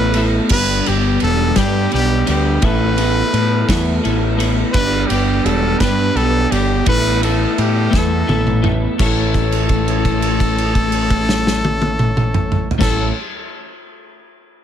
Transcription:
Already playing: picked electric bass A1, clean electric guitar A2 E3 A3 B3 E4 A4, transistor combo organ A4 E5 B5, trumpet B4
0.14 clean electric guitar A2 E3 A3 B3, ride
0.18 clean electric guitar E4 A4
0.49 picked electric bass G1, clean electric guitar G2 D3 G3 B3, transistor combo organ G4 D5, trumpet B4, kick, crash
0.54 clean electric guitar D4 G4
0.86 picked electric bass G1, clean electric guitar G2 D3 G3 B3 D4 G4, trumpet G4, ride
1.20 picked electric bass E1, trumpet A4, ride
1.56 clean electric guitar G2 D3 G3 B3 D4 G4, picked electric bass G2, trumpet G4, kick, snare, ride
1.92 picked electric bass B1, clean electric guitar G2 D3 G3 B3 D4 G4, trumpet G4, ride
2.27 picked electric bass D2, clean electric guitar G2 D3 G3 B3 D4 G4, trumpet G4, ride
2.61 picked electric bass A1, clean electric guitar A2 E3 A3 B3 E4 A4, transistor combo organ A4 E5, kick, ride
2.65 trumpet B4
2.97 clean electric guitar A2 E3 A3 B3 E4 A4, ride
3.33 picked electric bass A2, ride
3.68 picked electric bass E2, clean electric guitar A2 E3 A3 B3 E4 A4, kick, snare, ride
4.02 picked electric bass A1, clean electric guitar A2 E3 A3 B3 E4 A4, ride
4.37 clean electric guitar A2 E3 A3 B3 E4 A4, ride
4.71 picked electric bass G1, clean electric guitar G2 D3 G3 B3 D4, transistor combo organ G4 D5, trumpet B4, kick, ride
4.75 clean electric guitar G4
5.07 picked electric bass G1, clean electric guitar G2 D3 G3 B3 D4, trumpet G4, ride
5.11 clean electric guitar G4
5.45 picked electric bass E1, trumpet A4, ride
5.79 clean electric guitar G2 D3 G3 B3 D4 G4, picked electric bass G2, trumpet B4, kick, snare, ride
6.15 picked electric bass B1, clean electric guitar G2 D3 G3 B3 D4 G4, trumpet A4, ride
6.50 picked electric bass G1, clean electric guitar G2 D3 G3 B3 D4 G4, trumpet G4, ride
6.85 picked electric bass A1, clean electric guitar A2 E3 A3 B3 E4 A4, transistor combo organ A4 E5, trumpet B4, kick, ride
7.22 clean electric guitar A2 E3 A3 B3 E4 A4, trumpet A4, ride
7.58 picked electric bass A2, trumpet G4, ride
7.90 picked electric bass E2, clean electric guitar A2 E3 A3 B3, kick, snare
7.95 clean electric guitar E4 A4, trumpet A4
8.27 picked electric bass A1, clean electric guitar A2 E3 A3 B3 E4 A4, high tom
8.47 mid tom
8.62 clean electric guitar A2 E3 A3 B3 E4 A4, mid tom
8.98 picked electric bass A1, clean electric guitar A2 E3 A3 C#4 E4, transistor combo organ A3 E4 C#5, trumpet A4, kick, crash
9.02 clean electric guitar A4
9.34 kick, crash
9.52 crash
9.69 kick, crash
9.88 crash
10.05 kick, crash
10.22 crash
10.40 kick, crash
10.58 crash
10.75 kick, crash
10.92 crash
11.10 kick, crash
11.29 snare
11.47 snare
11.65 high tom
11.82 high tom
11.99 mid tom
12.17 mid tom
12.34 mid tom
12.52 mid tom
12.71 floor tom
12.78 picked electric bass A1, clean electric guitar A2 E3 A3 C#4 E4, transistor combo organ A3 E4 C#5, trumpet A4, kick, snare, crash
12.82 clean electric guitar A4

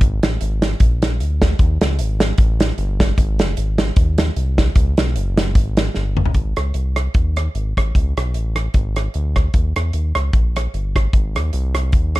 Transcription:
0.01 analog synth bass G#1, kick, closed hi-hat
0.23 analog synth bass A1, snare, closed hi-hat
0.41 analog synth bass G#1, closed hi-hat
0.62 snare, closed hi-hat
0.80 analog synth bass A#1, kick, closed hi-hat
1.02 snare, closed hi-hat
1.20 analog synth bass D2, closed hi-hat
1.42 kick, snare, closed hi-hat
1.59 analog synth bass D#2, kick, closed hi-hat
1.81 analog synth bass C#2, snare, closed hi-hat
1.99 analog synth bass G#1, closed hi-hat
2.20 snare, closed hi-hat
2.38 analog synth bass A1, kick, closed hi-hat
2.60 snare, closed hi-hat
2.78 analog synth bass G1, closed hi-hat
3.00 kick, snare, closed hi-hat
3.18 analog synth bass G#1, kick, closed hi-hat
3.39 analog synth bass F#1, snare, closed hi-hat
3.57 analog synth bass G#1, closed hi-hat
3.78 snare, closed hi-hat
3.96 analog synth bass D#2, kick, closed hi-hat
4.18 snare, closed hi-hat
4.36 analog synth bass C2, closed hi-hat
4.58 kick, snare, closed hi-hat
4.75 analog synth bass C#2, kick, closed hi-hat
4.97 analog synth bass B1, snare, closed hi-hat
5.16 analog synth bass F#1, closed hi-hat
5.37 snare, closed hi-hat
5.55 analog synth bass G#1, kick, closed hi-hat
5.77 snare, closed hi-hat
5.95 analog synth bass G1, snare
6.17 mid tom
6.25 floor tom
6.34 analog synth bass G#1, kick, closed hi-hat
6.56 analog synth bass C#2, cross-stick, closed hi-hat
6.74 analog synth bass C2, closed hi-hat
6.96 cross-stick, closed hi-hat
7.14 analog synth bass D#2, kick, closed hi-hat
7.36 cross-stick, closed hi-hat
7.55 analog synth bass G#1, closed hi-hat
7.77 analog synth bass A1, kick, cross-stick, closed hi-hat
7.95 analog synth bass C#2, kick, closed hi-hat
8.17 analog synth bass B1, cross-stick, closed hi-hat
8.34 analog synth bass A1, closed hi-hat
8.56 cross-stick, closed hi-hat
8.74 analog synth bass G#1, kick, closed hi-hat
8.96 cross-stick, closed hi-hat
9.14 analog synth bass D2, closed hi-hat
9.36 kick, cross-stick, closed hi-hat
9.54 analog synth bass D#2, kick, closed hi-hat
9.76 analog synth bass E2, cross-stick, closed hi-hat
9.93 analog synth bass D#2, closed hi-hat
10.15 analog synth bass C#2, cross-stick, closed hi-hat
10.33 analog synth bass A#1, kick, closed hi-hat
10.56 cross-stick, closed hi-hat
10.74 analog synth bass G1, closed hi-hat
10.96 kick, cross-stick, closed hi-hat
11.13 analog synth bass G#1, kick, closed hi-hat
11.36 analog synth bass D#2, cross-stick, closed hi-hat
11.53 analog synth bass C2, closed hi-hat
11.75 cross-stick, closed hi-hat
11.92 analog synth bass D#2, kick, closed hi-hat
12.15 cross-stick, closed hi-hat

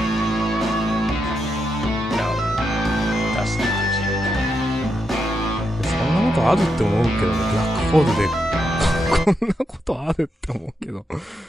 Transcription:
Already playing: fingered electric bass A1, overdriven electric guitar A2, lead electric guitar C#5
0.61 snare, open hi-hat
1.09 fingered electric bass D2, overdriven electric guitar D3, kick
1.23 snare
1.36 open hi-hat
1.83 fingered electric bass A2, overdriven electric guitar A3, kick
2.10 fingered electric bass A1, overdriven electric guitar A2, lead electric guitar C5, snare, open hi-hat
2.39 lead electric guitar E5
2.58 fingered electric bass A1, overdriven electric guitar A2, kick
2.63 lead electric guitar G5
2.85 kick, open hi-hat
3.12 lead electric guitar C6
3.33 fingered electric bass A1, overdriven electric guitar A2
3.59 fingered electric bass G1, overdriven electric guitar G2, snare, open hi-hat
3.63 lead electric guitar A5
4.23 snare
4.34 fingered electric bass C2, overdriven electric guitar C3, kick, open hi-hat
4.82 fingered electric bass A1, overdriven electric guitar A2
5.09 fingered electric bass A1, overdriven electric guitar A2, snare, open hi-hat
5.57 fingered electric bass A1, overdriven electric guitar A2
5.83 fingered electric bass E1, overdriven electric guitar E2, kick, crash
6.58 snare, open hi-hat
7.04 fingered electric bass A1, overdriven electric guitar A2, kick
7.32 open hi-hat
7.79 fingered electric bass E2, overdriven electric guitar E3, kick
8.07 fingered electric bass E1, overdriven electric guitar E2, lead electric guitar C5, snare, open hi-hat
8.34 lead electric guitar E5
8.52 fingered electric bass E1, overdriven electric guitar E2, kick
8.58 lead electric guitar G5
8.81 kick, open hi-hat
9.07 lead electric guitar C6

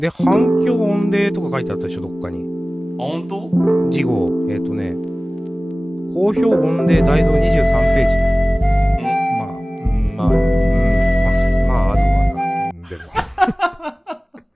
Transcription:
0.19 synth keys F3 C4
0.27 synth keys E4 G4
0.34 synth keys A4
3.52 synth keys F3 C4
3.60 synth keys E4 G4
3.67 synth keys A4
6.36 synth keys C4 A4
6.51 synth keys E4 C5
6.79 synth keys G4 E5
6.86 synth keys F3 C4
6.93 sub bass F1, synth keys E3 G4, flute E5
7.01 synth keys A4
8.60 sub bass G1, flute F5
9.03 flute G5
9.85 sub bass F1
10.19 synth keys F3 C4
10.27 sub bass F1, synth keys E3 G4, flute E5
10.33 synth keys B4
11.93 sub bass G1, flute F5
12.36 flute G5

